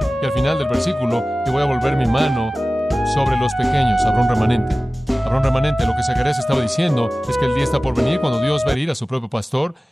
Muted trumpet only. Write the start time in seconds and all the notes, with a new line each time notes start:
0.04 C#5
0.62 D#5
1.12 F5
1.49 F#5
2.07 G5
2.56 D#5
2.92 G#5
3.51 F#5
5.09 E5
5.81 F#5
6.40 D#5
6.90 C#5
7.27 B4
7.99 D#5
8.71 F#5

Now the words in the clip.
Y al final del versículo, y voy a volver mi mano sobre los pequeños, habrá un remanente. Habrá un remanente. Lo que Zacarías estaba diciendo es que el día está por venir cuando Dios va a herir a su propio pastor,